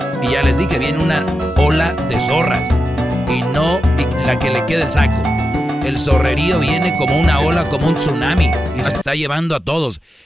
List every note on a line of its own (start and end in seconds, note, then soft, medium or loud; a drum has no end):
0.00 0.34 C#3 medium
0.00 0.40 C#3 medium
0.00 0.11 B4 medium
0.00 0.16 C#5 medium
0.00 0.11 C#5 medium
0.00 0.12 E5 medium
0.00 pandeiro soft
0.00 tamborim medium
0.00 shaker soft
0.12 0.30 G3 medium
0.12 0.31 B3 soft
0.12 0.31 E4 medium
0.12 0.72 B4 medium
0.12 muted cavaquinho stroke soft
0.12 pandeiro medium
0.25 0.41 B4 medium
0.25 0.41 C#5 medium
0.25 0.40 E5 medium
0.25 pandeiro medium
0.25 tamborim medium
0.25 shaker medium
0.25 surdo soft
0.42 0.97 C#3 medium
0.42 0.67 C#3 medium
0.42 0.69 G3 soft
0.42 0.69 B3 medium
0.42 0.70 E4 medium
0.42 0.55 G4 soft
0.42 0.56 B4 medium
0.42 0.56 C#5 medium
0.42 0.56 E5 medium
0.42 pandeiro medium
0.42 tamborim medium
0.42 shaker medium
0.42 surdo medium
0.58 0.70 B4 soft
0.58 0.70 C#5 medium
0.58 0.70 E5 medium
0.58 pandeiro soft
0.58 shaker soft
0.70 0.95 C#3 medium
0.70 0.84 G4 medium
0.70 1.29 A#4 medium
0.70 0.83 B4 medium
0.70 0.83 C#5 medium
0.70 0.82 E5 medium
0.70 pandeiro medium
0.70 tamborim medium
0.70 shaker medium
0.83 1.23 E3 medium
0.83 1.23 A#3 medium
0.83 1.23 C#4 medium
0.83 0.98 B4 medium
0.83 0.98 C#5 medium
0.83 0.97 E5 medium
0.83 pandeiro medium
0.83 shaker medium
0.83 surdo soft
0.99 1.54 F#2 medium
0.99 1.48 F#3 medium
0.99 1.12 F#4 soft
0.99 1.13 A#4 medium
0.99 1.13 C#5 soft
0.99 1.12 E5 medium
0.99 pandeiro medium
0.99 shaker medium
0.99 surdo medium
1.14 1.26 A#4 medium
1.14 1.26 C#5 medium
1.14 1.26 E5 medium
1.14 pandeiro soft
1.14 tamborim medium
1.14 shaker soft
1.27 1.45 E3 medium
1.27 1.45 A#3 medium
1.27 1.45 C#4 medium
1.27 muted cavaquinho stroke soft
1.27 pandeiro medium
1.27 tamborim medium
1.27 surdo soft
1.39 1.69 A#4 medium
1.39 1.69 C#5 medium
1.39 1.68 E5 medium
1.39 pandeiro medium
1.39 shaker medium
1.39 surdo soft
1.56 2.11 C#3 medium
1.56 1.95 E3 medium
1.56 1.93 F#3 medium
1.56 1.95 A#3 medium
1.56 1.96 C#4 medium
1.56 1.72 F#5 loud
1.56 pandeiro medium
1.56 tamborim medium
1.56 shaker medium
1.56 surdo loud
1.71 1.83 A#4 medium
1.71 1.83 C#5 medium
1.71 1.86 D#5 medium
1.71 1.83 E5 medium
1.71 pandeiro soft
1.71 tamborim medium
1.71 shaker soft
1.83 2.11 F#4 soft
1.83 2.12 A#4 soft
1.83 2.12 C#5 soft
1.83 2.12 E5 soft
1.83 2.13 E5 medium
1.83 pandeiro medium
1.83 shaker medium
1.97 2.11 C#3 medium
1.97 2.36 F#3 medium
1.97 2.37 A3 medium
1.97 2.37 D4 medium
1.97 pandeiro medium
1.97 tamborim medium
1.97 shaker medium
1.97 surdo soft
2.12 2.68 B2 medium
2.12 2.62 B2 medium
2.12 2.26 D4 soft
2.12 2.26 A4 soft
2.12 2.27 B4 medium
2.12 2.26 D5 medium
2.12 2.71 F#5 loud
2.12 pandeiro medium
2.12 tamborim medium
2.12 shaker medium
2.12 surdo medium
2.27 2.41 A4 soft
2.27 2.41 B4 medium
2.27 2.41 D5 medium
2.27 pandeiro soft
2.27 tamborim medium
2.27 shaker soft
2.40 2.65 F#3 medium
2.40 2.65 A3 medium
2.40 2.66 D4 medium
2.40 muted cavaquinho stroke soft
2.40 pandeiro medium
2.40 shaker medium
2.54 2.69 A4 medium
2.54 2.68 B4 medium
2.54 2.68 D5 medium
2.54 pandeiro medium
2.54 tamborim medium
2.54 shaker medium
2.54 surdo soft
2.70 3.25 F#2 medium
2.70 2.94 B2 medium
2.70 3.09 F#3 soft
2.70 3.09 A3 soft
2.70 2.83 D4 soft
2.70 3.09 D4 medium
2.70 2.84 A4 soft
2.70 2.84 B4 medium
2.70 2.84 D5 medium
2.70 2.99 E5 medium
2.70 pandeiro medium
2.70 tamborim medium
2.70 shaker medium
2.70 surdo medium
2.85 2.96 A4 soft
2.85 2.97 B4 medium
2.85 2.97 D5 medium
2.85 pandeiro soft
2.85 shaker soft
2.97 3.23 B2 medium
2.97 3.11 D4 medium
2.97 3.11 A4 medium
2.97 3.10 B4 medium
2.97 3.27 D5 medium
2.97 3.09 D5 medium
2.97 pandeiro medium
2.97 tamborim medium
2.97 shaker medium
3.10 3.50 F#3 medium
3.10 3.51 A3 medium
3.10 3.51 D4 medium
3.10 3.25 A4 medium
3.10 3.25 B4 medium
3.10 3.25 D5 medium
3.10 pandeiro medium
3.10 shaker medium
3.10 surdo soft
3.27 3.81 B2 medium
3.27 3.75 F#3 medium
3.27 3.40 D4 soft
3.27 3.40 A4 medium
3.27 3.41 B4 medium
3.27 3.34 B4 medium
3.27 3.40 D5 soft
3.27 pandeiro medium
3.27 shaker medium
3.27 surdo medium
3.41 3.53 A4 medium
3.41 3.53 B4 medium
3.41 3.54 B4 medium
3.41 3.53 D5 medium
3.41 pandeiro soft
3.41 tamborim medium
3.41 shaker soft
3.54 3.79 F#3 medium
3.54 3.79 A3 medium
3.54 3.79 D4 medium
3.54 3.82 A4 medium
3.54 muted cavaquinho stroke soft
3.54 pandeiro medium
3.54 tamborim medium
3.54 surdo soft
3.66 3.96 A4 medium
3.66 3.96 B4 medium
3.66 3.95 D5 medium
3.66 pandeiro medium
3.66 shaker medium
3.66 surdo soft
3.83 4.38 F#2 medium
3.83 4.20 B2 medium
3.83 4.11 F#3 medium
3.83 4.11 A3 medium
3.83 4.11 D4 medium
3.83 4.01 A4 medium
3.83 pandeiro medium
3.83 tamborim medium
3.83 shaker medium
3.83 surdo loud
3.97 4.09 A4 medium
3.97 4.10 B4 medium
3.97 4.11 D5 medium
3.97 pandeiro soft
3.97 tamborim medium
3.97 shaker soft
4.10 4.39 D4 soft
4.10 4.39 A4 soft
4.10 4.39 B4 medium
4.10 4.38 C5 medium
4.10 4.40 D5 medium
4.10 pandeiro medium
4.10 shaker medium
4.24 4.37 B2 medium
4.24 4.64 G3 medium
4.24 4.64 C4 medium
4.24 4.64 E4 medium
4.24 pandeiro medium
4.24 tamborim medium
4.24 shaker medium
4.24 surdo soft
4.40 4.89 A2 medium
4.40 4.95 A2 medium
4.40 4.54 G4 medium
4.40 4.69 C5 medium
4.40 4.54 C5 medium
4.40 4.54 E5 soft
4.40 4.53 A5 soft
4.40 pandeiro medium
4.40 tamborim medium
4.40 shaker medium
4.40 surdo medium
4.55 4.66 C5 medium
4.55 4.66 E5 medium
4.55 4.67 A5 medium
4.55 pandeiro soft
4.55 tamborim medium
4.55 shaker soft
4.67 4.92 G3 medium
4.67 4.93 C4 medium
4.67 4.93 E4 medium
4.67 5.00 D5 medium
4.67 pandeiro medium
4.67 shaker medium
4.81 4.96 C5 medium
4.81 4.96 E5 medium
4.81 4.95 A5 medium
4.81 pandeiro medium
4.81 tamborim medium
4.81 shaker medium
4.81 surdo soft
4.96 5.22 A2 medium
4.96 5.52 E3 soft
4.96 5.36 G3 medium
4.96 5.36 C4 soft
4.96 5.36 E4 medium
4.96 5.10 G4 soft
4.96 5.11 C5 medium
4.96 5.10 E5 soft
4.96 5.26 E5 medium
4.96 5.09 A5 medium
4.96 pandeiro medium
4.96 tamborim medium
4.96 shaker medium
4.96 surdo medium
5.10 5.23 C5 medium
5.10 5.23 E5 medium
5.10 5.24 A5 medium
5.10 pandeiro soft
5.10 shaker soft
5.24 5.49 A2 medium
5.24 5.38 G4 medium
5.24 5.38 C5 medium
5.24 5.38 E5 medium
5.24 5.82 F#5 medium
5.24 5.37 A5 medium
5.24 pandeiro medium
5.24 tamborim medium
5.38 5.77 C4 medium
5.38 5.77 F#4 medium
5.38 5.78 A4 medium
5.38 5.53 C5 soft
5.38 5.53 E5 medium
5.38 5.52 A5 medium
5.38 pandeiro medium
5.38 shaker medium
5.38 surdo soft
5.53 6.02 D3 loud
5.53 6.08 D3 medium
5.53 5.67 D4 soft
5.53 5.67 C5 soft
5.53 5.68 D5 soft
5.53 5.67 F#5 medium
5.53 pandeiro medium
5.53 shaker medium
5.53 surdo medium
5.69 5.80 C5 medium
5.69 5.81 D5 medium
5.69 5.81 F#5 medium
5.69 pandeiro soft
5.69 tamborim medium
5.69 shaker soft
5.81 5.99 C4 medium
5.81 5.99 F#4 soft
5.81 5.99 A4 medium
5.81 muted cavaquinho stroke soft
5.81 pandeiro medium
5.81 tamborim medium
5.81 shaker medium
5.81 surdo soft
5.95 6.24 C5 medium
5.95 6.24 D5 medium
5.95 6.23 F#5 medium
5.95 pandeiro medium
5.95 shaker medium
5.95 surdo soft
6.10 6.65 A2 medium
6.10 6.47 D3 medium
6.10 6.38 C4 medium
6.10 6.38 F#4 medium
6.10 6.38 A4 medium
6.10 6.28 F#5 medium
6.10 pandeiro medium
6.10 tamborim medium
6.10 shaker medium
6.10 surdo loud
6.25 6.37 C5 medium
6.25 6.38 D5 medium
6.25 6.38 F#5 medium
6.25 pandeiro soft
6.25 tamborim medium
6.25 shaker soft
6.37 6.66 D4 soft
6.37 6.66 C5 soft
6.37 6.67 D5 medium
6.37 6.65 E5 medium
6.37 6.67 F#5 medium
6.37 pandeiro medium
6.51 6.65 A2 medium
6.51 6.91 B3 medium
6.51 6.91 F#4 medium
6.51 6.92 A4 medium
6.51 pandeiro medium
6.51 tamborim medium
6.51 shaker medium
6.51 surdo soft
6.67 7.16 G2 medium
6.67 7.22 G3 medium
6.67 6.81 F#4 soft
6.67 6.81 G4 soft
6.67 6.81 B4 medium
6.67 6.80 D5 medium
6.67 7.55 F#5 medium
6.67 pandeiro medium
6.67 tamborim medium
6.67 shaker medium
6.67 surdo medium
6.81 6.94 G4 medium
6.81 6.94 B4 medium
6.81 6.94 D5 medium
6.81 pandeiro soft
6.81 tamborim medium
6.81 shaker soft
6.95 muted cavaquinho stroke soft
6.95 pandeiro medium
6.95 shaker medium
7.08 7.34 B3 medium
7.08 7.34 F#4 medium
7.08 7.23 G4 medium
7.08 7.34 A4 medium
7.08 7.23 B4 medium
7.08 7.22 D5 medium
7.08 pandeiro medium
7.08 tamborim medium
7.08 shaker medium
7.08 surdo soft
7.24 7.49 G2 medium
7.24 7.79 D3 medium
7.24 7.37 F#4 soft
7.24 7.38 G4 medium
7.24 7.38 B4 medium
7.24 7.37 D5 soft
7.24 pandeiro medium
7.24 tamborim medium
7.24 shaker medium
7.24 surdo medium
7.38 7.78 B3 medium
7.38 7.78 F#4 medium
7.38 7.50 G4 medium
7.38 7.78 A4 medium
7.38 7.51 B4 medium
7.38 7.51 D5 medium
7.38 pandeiro soft
7.38 shaker soft
7.51 7.77 G2 medium
7.51 7.65 F#4 medium
7.51 7.65 G4 medium
7.51 7.64 B4 medium
7.51 7.63 D5 medium
7.51 7.82 D5 medium
7.51 pandeiro medium
7.51 tamborim medium
7.51 shaker medium
7.64 7.79 G4 medium
7.64 7.79 B4 medium
7.64 7.79 D5 medium
7.64 pandeiro medium
7.64 shaker medium
7.64 surdo soft
7.80 8.30 D3 medium
7.80 8.36 G3 medium
7.80 8.09 B3 medium
7.80 7.94 F#4 soft
7.80 7.94 G4 soft
7.80 7.94 B4 soft
7.80 7.96 B4 medium
7.80 7.94 D5 medium
7.80 pandeiro medium
7.80 shaker medium
7.80 surdo medium
7.84 8.09 F#4 medium
7.84 8.09 A4 medium
7.95 8.08 G4 medium
7.95 8.08 B4 medium
7.95 8.10 B4 medium
7.95 8.08 D5 medium
7.95 pandeiro soft
7.95 tamborim medium
7.95 shaker soft
8.08 8.41 A4 medium
8.08 muted cavaquinho stroke soft
8.08 pandeiro medium
8.08 tamborim medium
8.21 8.48 B3 medium
8.21 8.48 F#4 medium
8.21 8.51 G4 medium
8.21 8.48 A4 medium
8.21 8.51 B4 medium
8.21 8.50 D5 medium
8.21 pandeiro medium
8.21 shaker medium
8.21 surdo soft
8.38 8.75 G2 medium
8.38 8.93 D3 medium
8.38 8.56 F#5 medium
8.38 pandeiro medium
8.38 tamborim medium
8.38 shaker medium
8.38 surdo loud
8.53 8.92 B3 medium
8.53 8.91 F#4 medium
8.53 8.64 G4 medium
8.53 8.92 A4 medium
8.53 8.65 B4 medium
8.53 8.66 D5 medium
8.53 8.70 D5 medium
8.53 pandeiro soft
8.53 tamborim medium
8.53 shaker soft
8.65 8.93 F#4 soft
8.65 8.93 G4 soft
8.65 8.94 B4 soft
8.65 8.94 D5 soft
8.65 8.82 E5 medium
8.65 pandeiro medium
8.79 8.92 G2 medium
8.79 8.95 D5 medium
8.79 pandeiro medium
8.79 tamborim medium
8.79 shaker medium
8.79 surdo soft
8.94 9.02 G2 medium
8.94 9.02 G3 medium
8.94 9.02 F#4 soft
8.94 9.02 G4 medium
8.94 9.02 B4 medium
8.94 9.02 D5 medium
8.94 pandeiro medium
8.94 tamborim medium
8.94 shaker medium
8.94 surdo medium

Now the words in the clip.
Y ya les dije, viene una ola de zorras. Y no y la que le quede el saco. El zorrerío viene como una ola, como un tsunami. Y se está llevando a todos.